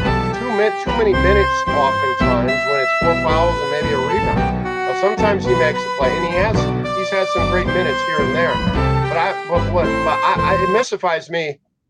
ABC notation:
X:1
M:4/4
L:1/16
Q:1/4=111
K:Em
V:1 name="Violin"
a2 g4 b2 c'4 c'4 | e'2 e'6 b6 a2 | g2 f4 a2 b2 b2 b2 c'2 | d'2 d'6 c'6 b2 |
a2 g4 b2 c'4 c'4 |]
V:2 name="Bandoneon"
A2 G4 B2 c4 c4 | e2 e6 B6 A2 | G2 F4 A2 B2 B2 B2 c2 | d2 d6 c6 B2 |
A2 G4 B2 c4 c4 |]
V:3 name="String section"
[B,EG]2 z4 [B,EG]2 [CEG]2 z2 [CEG]2 z2 | [B,EG]2 z4 [B,EG]2 [B,EA]2 z2 [B,EA]2 z2 | [B,^DF]2 z4 [B,DF]2 [B,DF]2 z2 [B,DF]2 z2 | [B,DF]2 z4 [B,DF]2 [B,EG]2 z2 [B,EG]2 z2 |
[CEG]2 z4 [CEG]2 [CEA]2 z2 [CEA]2 z2 |]
V:4 name="Grand piano" clef=bass
[B,,,B,,E,G,B,G]2 z4 [B,,,B,,E,G,B,G]2 [C,,C,E,G,CG]2 z2 [G,,,G,,E,G,CG]2 z2 | [B,,,B,,E,G,B,G]2 z4 [B,,,B,,E,G,B,G]2 [A,,,A,,E,A,B,A]2 z2 [E,,,E,,E,A,B,A]2 z/2 ^G,,,/2 A,,,/2 ^A,,,/2 | [B,,,B,,^D,F,B,F]2 z4 [F,,,F,,D,F,B,F]2 [B,,,B,,D,F,B,F]2 z2 [F,,,F,,D,F,B,F]2 z/2 ^G,,,/2 A,,,/2 ^A,,,/2 | [B,,,B,,D,F,B,F]2 z4 [F,,,F,,D,F,B,F]2 [B,,,B,,E,G,B,G]2 z2 [B,,,B,,E,G,B,G]2 z/2 A,,,/2 ^A,,,/2 B,,,/2 |
[C,,C,E,G,CG]2 z4 [G,,,G,,E,G,CG]2 [A,,,A,,E,A,CA]2 z2 [E,,,E,,E,A,CA]2 z2 |]
V:5 name="Upright bass" clef=bass
B,,,3/2 z4 z/2 B,,,3/2 z/2 C,,3/2 z2 z/2 G,,,3/2 z2 z/2 | B,,,3/2 z4 z/2 B,,,3/2 z/2 A,,,3/2 z2 z/2 E,,,3/2 z ^G,,,/2 A,,,/2 ^A,,,/2 | B,,,3/2 z4 z/2 F,,,3/2 z/2 B,,,3/2 z2 z/2 F,,,3/2 z ^G,,,/2 A,,,/2 ^A,,,/2 | B,,,3/2 z4 z/2 F,,,3/2 z/2 B,,,3/2 z2 z/2 B,,,3/2 z A,,,/2 ^A,,,/2 B,,,/2 |
C,,3/2 z4 z/2 G,,,3/2 z/2 A,,,3/2 z2 z/2 E,,,3/2 z2 z/2 |]